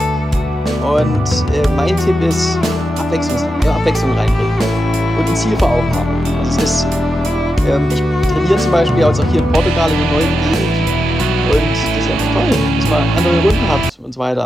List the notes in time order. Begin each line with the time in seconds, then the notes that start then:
Already playing: D2 D3 D4 A4 B4 F#5 D6
0.00 A3 B4, closed hi-hat
0.32 F#4, kick, closed hi-hat
0.66 B3 D5, snare
0.98 A3, high tom
1.15 mid tom
1.31 B3 B4, mid tom
1.48 floor tom
1.64 E2 G3 G4 D5 E5, kick, closed hi-hat
1.97 G3 F#4, closed hi-hat
2.30 E4 F#4, closed hi-hat
2.63 D4 E5, snare, closed hi-hat
2.96 G3, closed hi-hat
3.29 D4 D5, closed hi-hat
3.62 A1 A2 A4 G5 C#6, kick, closed hi-hat
3.94 G3 G4 A4, closed hi-hat
4.28 E4 G4, kick, closed hi-hat
4.60 C#4 E4 C#5, snare, closed hi-hat
4.93 G3, closed hi-hat
5.27 C#4 A4, closed hi-hat
5.59 E1 E2 E4 G4 D5 E5 D6, kick, closed hi-hat
5.92 G3 D4, closed hi-hat
6.25 C#4 E4, closed hi-hat
6.58 D4 E5, snare, closed hi-hat
6.92 G3, closed hi-hat
7.24 D4 E4 D5, closed hi-hat
7.57 D2 D3 F#4 B4 F#5, kick, closed hi-hat
7.90 A3 B4, closed hi-hat
8.23 F#4, kick, closed hi-hat
8.56 B3 D5, snare
8.89 A3, high tom
9.06 mid tom
9.22 B3 B4, mid tom
9.39 floor tom
9.54 E1 E2 E3 G3 B3 D4 E4 D5 E5, kick, crash
9.88 E1 E3, closed hi-hat
10.21 E1 G3 C#5, closed hi-hat
10.53 A1 D4 E4 B4, snare, closed hi-hat
10.86 E1 E3 B4, closed hi-hat
11.19 B1 E3 G3 B3 E4 F#4, closed hi-hat
11.52 A1 A2 E3 A3 C#4 E4 A4 G5 C#6, kick, closed hi-hat
11.85 A1 E3, closed hi-hat
12.18 A1 G3 D4, closed hi-hat
12.51 D2 C#4 C#5, snare, closed hi-hat
12.84 A1 E3, closed hi-hat
13.16 E2 A2 E3 G3 A3 C#4 E4, closed hi-hat
13.50 E1 E2 E3 G3 B3 E4 D5 E5, kick, closed hi-hat
13.83 E1 E3, closed hi-hat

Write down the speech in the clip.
Und äh, mein Tipp ist, Abwechslung, äh, Abwechslung reinbringen und ein Ziel vor Augen haben. Also es ist, ähm, ich trainiere zum Beispiel auch hier in Portugal in einer neuen Gegend und das ist einfach toll, dass man andere Runden hat und so weiter.